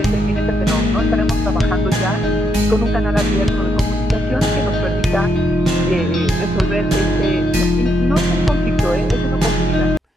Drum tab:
HH |x-x-x-x-|x-x-x-x-|x-x-x-x-|x-x-x-x-|
SD |--o---o-|--o---o-|--o---o-|--o---o-|
BD |o---oo--|---ooo--|o---oo--|---ooo--|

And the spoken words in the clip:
ese en ese tenor, ¿no? Estaremos trabajando ya con un canal abierto de comunicación que nos permita eh, resolver este no, no, es un conflicto ¿eh? es una oportunidad